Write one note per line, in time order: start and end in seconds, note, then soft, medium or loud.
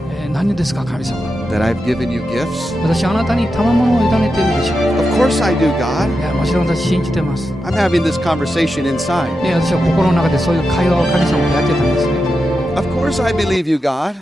0.00 0.80 C2 medium
0.00 0.60 E3 medium
0.00 0.79 G3 soft
0.00 0.79 C4 soft
0.00 0.80 G4 soft
0.00 0.80 C5 soft
0.00 0.82 C5 soft
0.00 0.80 G5 soft
0.07 0.14 C3 soft
0.15 0.22 C3 soft
0.24 0.30 C3 medium
0.31 0.37 C3 soft
0.39 0.45 C3 soft
0.47 0.53 C3 medium
0.55 0.60 C3 medium
0.62 0.69 C3 medium
0.70 0.77 C3 medium
0.78 0.85 C3 medium
0.86 0.93 C3 medium
0.94 1.01 C3 medium
1.03 1.40 F1 medium
1.03 1.62 F2 medium
1.03 1.41 F2 medium
1.03 1.42 A3 medium
1.03 1.42 C4 medium
1.03 1.83 C5 medium
1.03 1.23 F5 medium
1.03 1.23 F6 medium
1.24 1.46 D5 medium
1.24 1.45 D6 medium
1.45 1.82 F1 medium
1.45 1.82 F2 medium
1.45 2.68 A3 medium
1.45 2.68 C4 medium
1.45 1.76 C5 medium
1.45 1.76 C6 medium
1.76 1.87 E5 medium
1.76 1.87 E6 medium
1.86 2.24 F1 medium
1.86 2.24 F2 medium
1.86 1.94 D5 medium
1.86 2.69 D5 medium
1.86 2.19 D6 medium
2.18 2.59 C5 medium
2.18 2.61 C6 medium
2.29 2.66 F1 medium
2.29 2.66 F2 medium
2.60 2.71 A#4 medium
2.60 2.70 A#5 medium
2.70 3.07 E1 medium
2.70 3.07 E2 medium
2.70 3.10 G3 medium
2.70 3.10 C4 medium
2.70 2.91 A4 medium
2.70 3.11 C5 medium
2.70 2.90 A5 loud
2.90 3.11 G4 medium
2.90 3.12 G5 medium
3.11 3.48 E1 medium
3.11 3.48 E2 medium
3.11 4.31 G3 medium
3.11 4.31 C4 medium
3.11 3.32 C5 medium
3.11 3.52 E5 medium
3.11 3.32 C6 medium
3.32 3.52 A#4 medium
3.32 3.53 A#5 medium
3.51 3.88 E1 medium
3.51 3.88 E2 medium
3.51 3.81 A4 medium
3.51 3.93 D5 medium
3.51 3.82 A5 medium
3.82 3.86 G4 medium
3.82 3.93 G5 medium
3.91 4.29 E1 medium
3.91 4.29 E2 medium
3.91 3.99 A4 medium
3.91 4.33 C5 medium
3.91 4.12 A5 loud
4.13 4.21 G4 medium
4.13 4.34 G5 loud
4.33 5.95 D2 medium
4.33 5.96 D3 medium
4.33 4.73 A3 medium
4.33 4.74 F4 medium
4.33 4.74 E5 loud
4.33 4.54 G5 loud
4.33 4.41 G6 loud
4.54 4.74 F5 loud
4.54 4.74 F6 loud
4.74 5.55 A3 medium
4.74 5.55 F4 medium
4.74 5.55 D5 medium
4.74 5.05 D5 medium
4.74 4.83 D6 loud
5.05 5.16 F5 medium
5.05 5.09 F6 loud
5.14 5.46 E5 medium
5.14 5.22 E6 loud
5.46 5.57 D5 medium
5.46 5.57 D6 medium
5.56 5.98 A3 medium
5.56 5.98 F4 medium
5.56 5.89 A4 medium
5.56 5.98 D5 medium
5.56 5.88 A5 loud
5.88 5.99 A#4 medium
5.88 5.99 A#5 medium
5.98 6.83 C2 medium
5.98 6.59 C3 medium
5.98 6.83 C3 medium
5.98 6.83 A3 medium
5.98 6.83 F4 medium
5.98 7.46 A4 medium
5.98 7.49 C5 medium
5.98 7.48 C6 loud
6.84 7.49 C2 medium
6.84 7.45 C3 medium
6.84 7.49 C3 medium
6.84 7.48 G3 soft
6.84 7.49 E4 medium
7.69 9.33 F1 medium
7.69 8.30 F2 medium
7.69 9.34 F2 medium
7.69 9.33 A3 medium
7.69 10.96 C4 medium
7.69 8.51 C5 medium
7.69 7.79 F5 medium
7.69 7.90 F6 loud
7.91 8.12 D5 medium
7.91 8.13 D6 loud
8.12 8.43 C5 medium
8.12 8.44 C6 medium
8.44 8.48 E5 medium
8.44 8.55 E6 medium
8.54 8.62 D5 medium
8.54 9.35 D5 medium
8.54 8.86 D6 medium
8.84 9.25 C5 medium
8.84 9.27 C6 medium
9.26 9.37 A#4 medium
9.26 9.37 A#5 medium
9.36 10.57 E1 medium
9.36 10.57 E2 medium
9.36 10.97 G3 medium
9.36 9.57 A4 loud
9.36 9.77 C5 medium
9.36 9.58 A5 loud
9.58 9.78 G4 medium
9.58 9.78 G5 loud
9.78 9.99 C5 medium
9.78 10.19 E5 medium
9.78 9.98 C6 loud
9.97 10.05 A#4 loud
9.97 10.18 A#5 loud
10.19 10.49 A4 loud
10.19 10.59 D5 medium
10.19 10.27 A5 loud
10.49 10.59 G4 medium
10.49 10.60 G5 medium
10.59 11.00 C2 medium
10.59 11.00 C3 medium
10.59 10.80 A4 loud
10.59 11.00 C5 loud
10.59 10.80 A5 loud
10.80 10.89 G4 medium
10.80 11.00 G5 loud
10.99 11.82 D2 loud
10.99 11.82 D3 loud
10.99 12.24 A3 medium
10.99 12.22 F4 medium
10.99 11.41 D5 loud
10.99 11.20 G5 loud
10.99 11.21 G6 loud
11.20 11.28 F5 medium
11.20 11.41 F6 loud
11.40 11.82 F4 medium
11.40 11.71 D5 medium
11.40 11.71 D6 loud
11.72 11.82 E5 loud
11.72 11.83 E6 loud
11.81 12.23 C2 medium
11.81 12.22 C3 medium
11.81 12.24 A4 medium
11.81 12.03 D5 loud
11.81 11.91 D6 loud
12.03 12.24 C5 medium
12.03 12.11 C6 loud
12.23 12.67 C2 medium
12.23 12.67 C3 medium
12.23 12.68 A#3 medium
12.23 12.68 E4 medium
12.23 12.56 A4 medium
12.23 12.67 C5 loud
12.23 12.32 A5 loud
12.57 12.61 G4 medium
12.57 12.68 G5 medium
12.67 13.56 F1 medium
12.67 13.56 F2 medium
12.67 12.74 F2 soft
12.67 13.56 A3 medium
12.67 13.56 F4 medium
12.67 13.56 A4 medium
12.67 13.56 F5 loud
12.76 12.83 F2 soft
12.84 12.91 F2 soft
12.92 12.99 F2 soft
13.00 13.06 F2 soft
13.08 13.15 F2 soft
13.17 13.23 F2 soft
13.24 13.31 F2 soft
13.32 13.39 F2 soft
13.40 13.47 F2 medium
13.48 13.55 F2 medium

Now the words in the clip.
えー何ですか、神様。That I've given you gifts? 私はあなたに賜物を委ねているでしょう。Of course I do, God. いや、もちろん私信じてます。I'm having this conversation inside. ね、私は心の中でそういう会話を神様とやってたんですね。Of course I believe you, God.